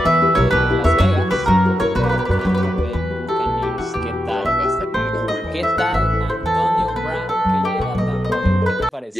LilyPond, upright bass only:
\new Staff \with { instrumentName = "Upright bass" } { \clef bass \time 6/8 \key b \minor \tempo 4. = 121 e,4 b,,8 b,,4 e,8 | fis,4 cis,8 fis,4 fis,8 | b,,4 fis,8 fis,4 dis,8 | \key e \minor e,4. b,,4 e8 |
e,4. b,,4 e8 | a,,4. e,4 a,8 | a,,4. e,4 a,,8 | b,,4. fis,4 b,8 |
b,,4. fis,4 b,,8 | }